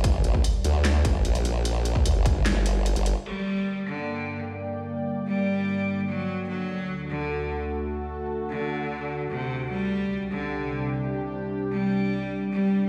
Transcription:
<<
  \new Staff \with { instrumentName = "Analog synth pad" } { \time 4/4 \key g \minor \tempo 4 = 149 << { <g a' bes' d''>1~ | <g a' bes' d''>1 | <g, bes d'' g''>1~ | <g, bes d'' g''>1 |
<d, a fis' a'>1~ | <d, a fis' a'>1 | <c, g d' g'>1~ | <c, g d' g'>1 | } \\ { g'1~ | g'1 | d1~ | d1~ |
d1~ | d1 | c1~ | c1 | } >> }
  \new Staff \with { instrumentName = "Cello" } { \clef bass \time 4/4 \key g \minor r1 | r1 | g4. d4. r4 | r4 g2 fis4 |
fis4. d4. r4 | r4 d2 c4 | g4. d4. r4 | r4 g2 g4 | }
  \new Staff \with { instrumentName = "Wobble bass" } { \clef bass \time 4/4 \key g \minor g,,8 bes,,8 r8 d,4 g,,8 bes,,4~ | bes,,4 d,16 g,,8 g,,4. g,,8 r16 | r1 | r1 |
r1 | r1 | r1 | r1 | }
  \new DrumStaff \with { instrumentName = "Drums" } \drummode { \time 4/4 <hh bd>8 hh16 bd16 hh8 hh8 <hc hh sn>8 <hh bd>8 hh16 hh16 hh8 | hh8 hh16 bd16 hh8 <hh bd>8 <hc hh sn>8 hh8 hh16 hh16 hh8 | cymc4 r4 r4 r4 | r4 r4 r4 r4 |
r4 r4 r4 r4 | r4 r4 r4 r4 | r4 r4 r4 r4 | r4 r4 r4 r4 | }
>>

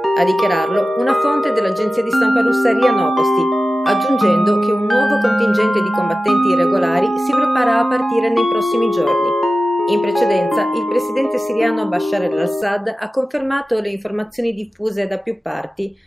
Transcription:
\new Staff \with { instrumentName = "Handbells" } { \time 6/8 \key c \minor \tempo 4. = 57 << { bes''8 d'''4 ees'''4. | f'''4 d'''8 c'''4 d'''8 | \key aes \major ees'''4 g'''8 f'''4. | ees'''4. ees'''4 r8 |
des'''4 c'''8 bes''4 aes''8 | c'''2~ c'''8 r8 | } \\ { g'8 bes'8 ees''8 bes'8 ees''8 bes'8 | c'8 g'8 g''8 g'8 ees''8 g''8 | aes8 aes'8 aes''8 c''8 c'''8 aes''8 | c'8 aes'8 aes''8 c''8 c'''8 aes''8 |
f'8 aes'8 <aes' des''>8 f'8 aes'8 <aes' des''>8 | ees'8 aes'8 <aes' ees''>8 ees'8 g'8 <g' ees''>8 | } >> }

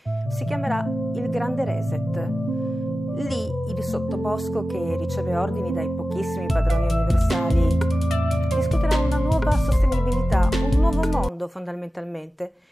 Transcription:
<<
  \new Staff \with { instrumentName = "Vibraphone" } { \time 4/4 \key a \minor \tempo 4 = 149 <e'' e'''>8 <d'' d'''>8 <e'' e'''>8 <e'' e'''>8 <c'' c'''>4. <d'' d'''>8 | <e'' e'''>8 <d'' d'''>8 <c'' c'''>8 <d'' d'''>8 <c'' c'''>4. <d'' d'''>8 | <c'' c'''>8 <b' b''>8 <c'' c'''>8 <c'' c'''>8 <a' a''>4. <b' b''>8 | <c'' c'''>8 <b' b''>8 <a' a''>8 <b' b''>8 <c'' c'''>4 <a' a''>4 |
<e'' e'''>8 <d'' d'''>8 <e'' e'''>8 <e'' e'''>8 <c'' c'''>4. <d'' d'''>8 | <e'' e'''>8 <d'' d'''>8 <c'' c'''>8 <d'' d'''>8 <c'' c'''>4. <d'' d'''>8 | <c'' c'''>8 <b' b''>8 <c'' c'''>8 <c'' c'''>8 <a' a''>4. <b' b''>8 | }
  \new Staff \with { instrumentName = "Synth pluck" } { \time 4/4 \key a \minor r1 | r1 | r1 | r1 |
r8 e''8 r2. | d''4 c''2 r4 | r8 e''8 r2. | }
  \new Staff \with { instrumentName = "Synth keys" } { \clef bass \time 4/4 \key a \minor a,8 c8 e8 a8 c'4 e4 | a,8 c8 e8 a8 c'4 e4 | f,8 c8 f8 a8 c'4 f4 | f,8 c8 f8 a8 c'4 f4 |
a,8 c8 e8 a8 c'4 e4 | a,8 c8 e8 a8 c'4 e4 | f,8 c8 f8 a8 c'4 f4 | }
  \new Staff \with { instrumentName = "808-style bass" } { \clef bass \time 4/4 \key a \minor r1 | r1 | r1 | r1 |
a,,4. e,8 r8 e,4.~ | e,4. a,,8. c,16. a,,16. a,,8 a,,8 | f,,4. f,,4 f,,4. | }
  \new DrumStaff \with { instrumentName = "Drums" } \drummode { \time 4/4 r4 r4 r4 r4 | r4 r4 r4 r4 | r4 r4 r4 r4 | r4 r4 r4 r4 |
<hh bd>8 hh8 hh8 <hh bd>16 hh16 <hh sn>8 <hh bd>8 hh16 <hh ss>16 <hh hho>16 hh16 | hh8 hh8 hh8 <hh bd>8 <hh sn>8 hh8 <hh bd>16 ss16 <hho bd>8 | <hh bd>8 hh8 hh8 <hh bd>16 hh16 <hh sn>8 <hh bd>8 hh16 <hh ss>16 <hh hho>16 hh16 | }
>>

